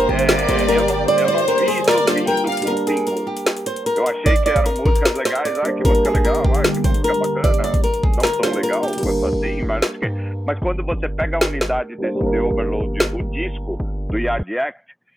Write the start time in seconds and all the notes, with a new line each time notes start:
Already playing: D3 G3 A#3 D4 G4 A#4 C5
0.09 G1 G4
0.19 closed hi-hat
0.29 D5, snare, closed hi-hat
0.39 closed hi-hat
0.48 G1 C5, closed hi-hat
0.59 closed hi-hat
0.69 A#4, closed hi-hat
0.78 closed hi-hat
0.88 closed hi-hat
1.08 C5 D5, closed hi-hat
1.18 closed hi-hat
1.28 D5, closed hi-hat
1.38 closed hi-hat
1.48 A#4, closed hi-hat
1.58 closed hi-hat
1.68 G#4, open hi-hat
1.78 closed hi-hat
1.84 A#4 D5, snare, closed hi-hat
1.91 closed hi-hat
1.98 closed hi-hat
2.05 G3 A#3 D4 C5, snare, closed hi-hat
2.10 F4
2.18 closed hi-hat
2.27 A#4 G5, closed hi-hat
2.37 closed hi-hat
2.47 G4 F5, closed hi-hat
2.52 closed hi-hat
2.57 closed hi-hat
2.61 G3 A#3, closed hi-hat
2.67 D4 A#4, closed hi-hat
2.73 A#4
2.77 closed hi-hat
2.87 G#4, closed hi-hat
2.97 closed hi-hat
3.07 A#4, closed hi-hat
3.17 closed hi-hat
3.27 G4
3.37 closed hi-hat
3.46 snare, closed hi-hat
3.57 closed hi-hat
3.66 C5, closed hi-hat
3.76 closed hi-hat
3.86 A#4, closed hi-hat
3.96 closed hi-hat
4.06 closed hi-hat
4.26 D5, kick, closed hi-hat
4.36 closed hi-hat
4.46 D5, closed hi-hat
4.56 kick, closed hi-hat
4.66 A#4, closed hi-hat
4.76 closed hi-hat
4.86 A#4, kick
4.95 closed hi-hat
5.05 snare, closed hi-hat
5.16 closed hi-hat
5.25 C5, snare, closed hi-hat
5.35 closed hi-hat
5.45 D5, closed hi-hat
5.55 closed hi-hat
5.62 G3 A#3 D4, closed hi-hat
5.68 C5
5.79 G3 A#3
5.85 D3 G3 A#3 D4 G4 A#4, kick, closed hi-hat
5.91 A#4
5.95 closed hi-hat
6.05 G#4, closed hi-hat
6.15 kick, closed hi-hat
6.25 A#4, closed hi-hat
6.35 closed hi-hat
6.45 G4, kick
6.54 closed hi-hat
6.64 snare, closed hi-hat
6.75 closed hi-hat
6.84 C5, kick, closed hi-hat
6.94 closed hi-hat
7.04 A#4, closed hi-hat
7.14 closed hi-hat
7.24 closed hi-hat
7.44 D5, kick, closed hi-hat
7.54 closed hi-hat
7.64 D5, closed hi-hat
7.74 kick, closed hi-hat
7.84 A#4, closed hi-hat
7.94 closed hi-hat
8.03 G#4, kick
8.14 closed hi-hat
8.20 A#4, snare, closed hi-hat
8.27 closed hi-hat
8.34 closed hi-hat
8.40 G3 A#3 D4 C5, snare, closed hi-hat
8.46 F4
8.53 closed hi-hat
8.63 A#4, closed hi-hat
8.73 closed hi-hat
8.83 G4, closed hi-hat
8.88 closed hi-hat
8.93 closed hi-hat
8.97 G3 A#3, closed hi-hat
9.03 G1 D4, crash
9.08 A#4
9.23 D2
9.33 G1
9.62 G1
9.82 snare
10.02 G2
10.62 G1
10.92 G1
11.21 G1
11.41 snare
11.61 snare
11.98 G3 A#3 D4
12.04 C5
12.15 G3 A#3
12.21 G1 D4
12.26 A#4
12.51 G1
12.80 G1
13.00 snare
13.20 G1
13.80 G1
14.10 G1
14.39 G1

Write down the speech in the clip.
É, eu, não, eu não vi isso vindo com singles. Eu achei que eram músicas legais, ah, que música legal, ah, que música bacana, não tão legal quanto assim, mas não sei o quê. Mas quando você pega a unidade desse The Overload, o disco do Yard Act,